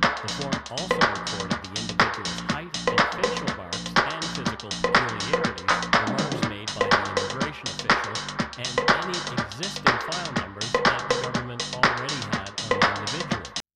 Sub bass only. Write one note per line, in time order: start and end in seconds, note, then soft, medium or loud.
0.28 0.49 A#1 loud
0.78 0.98 A#1 loud
1.15 1.25 A#1 loud
1.27 1.47 A#1 medium
1.76 1.97 A#1 medium
2.25 2.46 A#1 loud
2.74 2.95 A#1 loud
3.12 3.21 A#1 loud
3.23 3.44 A#1 medium
3.73 3.93 A#1 medium
4.22 4.42 A#1 loud
4.71 4.92 A#1 loud
5.09 5.18 A#1 loud
5.20 5.41 A#1 medium
5.69 5.90 A#1 medium
6.18 6.39 G#1 medium
6.68 6.88 G1 loud
7.05 7.15 G1 loud
7.17 7.37 G1 medium
7.66 7.87 G1 medium
8.15 8.36 G1 loud
8.65 8.85 G1 loud
9.02 9.12 G1 loud
9.14 9.34 G1 medium
9.63 9.83 G1 medium
10.12 10.33 G1 loud
10.61 10.82 G1 loud
10.99 11.08 G1 loud
11.10 11.31 G1 medium
11.60 11.80 G1 medium
12.09 12.29 G1 loud
12.58 12.78 G1 loud
12.96 13.05 G1 medium
13.07 13.28 G1 medium
13.56 13.60 G1 medium